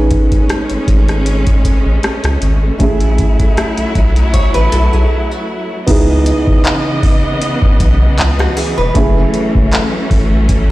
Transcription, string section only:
Already playing: G#3 A3 C#4
2.80 F#3 E4
5.87 C#3 E3 B3 D#5
8.96 F#3 A3 C#4

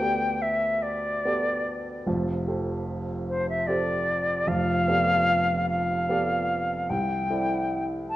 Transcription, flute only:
Already playing: G5
0.42 E5
0.82 D5
3.29 C5
3.49 E5
3.67 D5
4.48 F5
5.70 F5
6.89 G5
8.09 A5

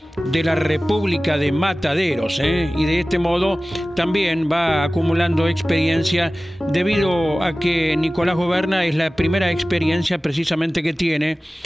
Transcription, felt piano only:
0.17 F#4
0.49 F4
0.82 D#4
1.14 C#4
1.46 F#4
2.11 C#4
2.43 G#4
2.75 D#4
3.07 F4
3.39 F4
3.72 F4
4.04 D#4
4.68 F#4
5.00 F4
5.32 D#4
5.65 C#4
5.96 F#4
6.60 C#4
6.93 G#4
7.25 D#4
7.56 F4
7.89 F4
8.22 F4
8.54 D#4
9.18 F#4
9.50 F4
9.82 D#4

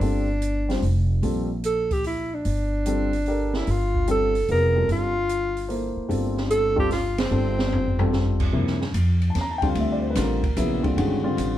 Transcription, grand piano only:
0.02 G3 C4 F4 A4
0.69 G3 C4 F4 C5
1.23 G3 C4 F4 A4
2.86 G3 C4 F4 A4
3.27 D4 G4 A4 A#4
4.08 G3 C4 F4 A4
4.49 F#3 B3 E4 G#4
4.75 G3 C4 F4 A4
5.69 A#3 E4 A4 C5
6.09 G3 C4 F4 A4
6.76 G3 C4 F4 A4
7.31 G3 C4 F4 A4
7.99 G3 C4 F4 A4
8.53 C3 F3 A#3 E4
9.30 A5
9.41 A#5
9.51 A5
9.58 G5
9.62 D3 G3 C4 F4
9.69 F5
9.80 E5
9.92 D5
10.00 C5
10.10 B4
10.16 D3 G3 C4 F4
10.21 A#4
10.57 C#3 F#3 B3 E4
10.83 D3 G3 C4 F4
10.97 D#3 G#3 C#4 F#4
11.24 D3 G3 C4 F4

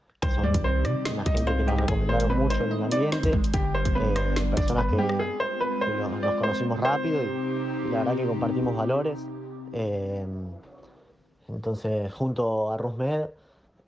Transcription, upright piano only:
0.23 C5
0.44 D5
0.64 C5
0.85 D5
1.26 D#5
1.47 C5
1.68 G4
1.88 G#4
2.09 C5
2.30 B4
2.50 C5
2.92 D5
3.12 C5
3.54 G4
3.74 C5
3.95 B4
4.16 C5
4.57 D5
4.78 B4
4.98 G4
5.19 G#4
5.40 C5
5.61 B4
5.81 C5
6.23 D5
6.43 C5
6.85 C5

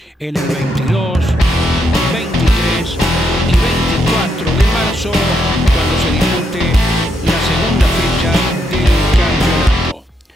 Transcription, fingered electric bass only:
1.42 E1
1.81 E1
1.94 B1
2.08 muted fingered electric bass stroke
2.34 E1
2.48 A1
3.01 E1
3.40 E1
3.54 E1
3.93 E1
4.06 B1
4.20 muted fingered electric bass stroke
4.47 E1
4.60 A1
5.15 E1
5.55 E1
5.68 E1
6.08 E1
6.20 B1
6.34 muted fingered electric bass stroke
6.61 E1
6.74 A1
7.26 E1
7.67 E1
7.81 E1
8.20 E1
8.34 B1
8.48 muted fingered electric bass stroke
8.74 E1
8.87 G1
9.14 A#1
9.27 E1
9.40 F1
9.67 E1

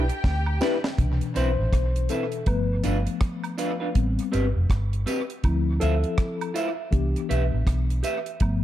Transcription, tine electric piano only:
0.61 D4 E4 G4 B4
0.98 B2 E3 D4
1.37 C5
2.10 A4
2.46 F3 A3 B3 B4
3.94 G3 B3 C4
5.44 F3 C4 E4
5.80 A4
6.54 E4
6.91 E3 B3 D4 G4
8.41 F3 A3 B3

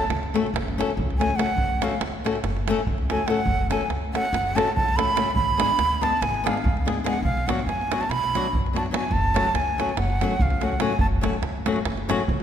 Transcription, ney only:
Already playing: A5
1.18 G#5
1.36 F#5
1.83 F5
3.10 G#5
3.27 F#5
3.70 G#5
4.14 F#5
4.56 A5
4.76 A5
4.96 B5
5.35 B5
6.03 A5
6.22 G#5
6.47 F5
7.07 F#5
7.24 F5
7.47 F#5
7.66 G#5
8.01 A5
8.10 B5
8.77 A5
8.95 G#5
9.12 A5
9.55 G#5
9.99 F#5
10.42 F5
10.64 F#5
10.81 G#5
11.01 A5

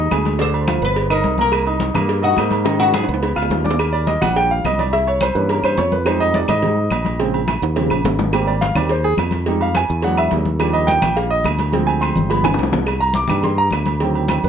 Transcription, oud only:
0.41 C5
0.85 B4
1.11 A#4
1.41 A#4
2.24 F#4
2.39 D#4
2.80 F#4
2.94 G#4

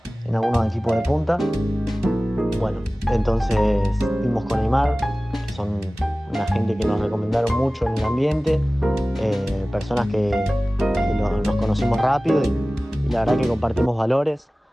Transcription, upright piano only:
0.43 G5
0.87 E5
0.92 F5
1.38 D#3 G#3 C#4 G4
2.03 F#3 B3 E4 A4
2.37 F3 A#3 D#4 G#4
3.07 G#5
3.40 G5
3.57 A#5
4.00 G3 G#3 C#4 C5
4.54 G5
4.85 F5
5.02 G#5
6.01 G5
6.35 F5
6.51 G#5
6.83 F3 A#3 D#4 G#4
7.50 C6
7.86 G#5
8.04 C6
8.82 G3 C4 F4 A#4
10.32 F5
10.49 C#5
10.79 G3 C4 F4 A#4 D#5
10.97 F5
11.31 G#4
11.48 C#5
11.82 F5
11.98 G5
12.27 D#3 G#3 C#4 G4 C#5
13.27 D#3 G#3 C#4 G4
13.76 F3 A#3 D#4 A#4

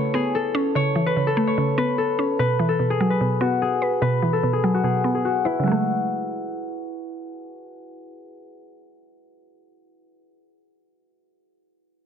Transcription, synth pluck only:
Already playing: C#3 E3 A3
0.14 B3
0.55 C#4
0.75 C#3
0.96 E3
1.17 C#3
1.37 A3
1.58 C#3
1.78 B3
2.19 C#4
2.39 B2
2.59 E3
2.79 B2
3.00 F#3
3.21 B2
3.41 B3
3.82 B4
4.02 B2
4.22 E3
4.43 B2
4.64 F#3
4.84 B2
5.04 B3
5.45 B4
5.59 C#3
5.63 F#3
5.67 G#3
5.71 A3

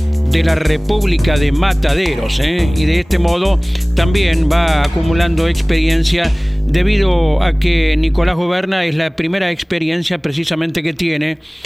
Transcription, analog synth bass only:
Already playing: D2
0.66 G#1
2.05 G#1
2.58 C2
3.10 C2
3.45 A#1
4.84 C2
5.54 G#1
6.24 G#1

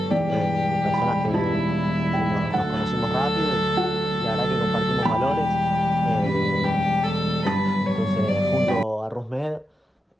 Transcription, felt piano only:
Already playing: D4 F#4 B4 C#5
0.10 E2 D5
0.94 B5
1.33 E4 G4 A5
2.13 G5
2.54 D2 F#5
3.77 F#4 A4 F#5
5.05 E2 B5
6.25 D4 G4
7.45 G2 A5
8.67 F#3 D4 G5

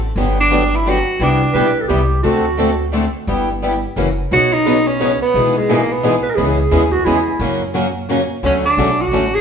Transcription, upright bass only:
Already playing: A1
0.16 G1
1.19 C2
1.54 B1
1.90 C2
2.23 D2
3.27 G1
3.96 F#1
4.31 B1
5.34 B1
6.37 C#2
6.71 D#2
7.06 E2
7.40 F#2
8.43 D2
8.77 B1
9.11 A1

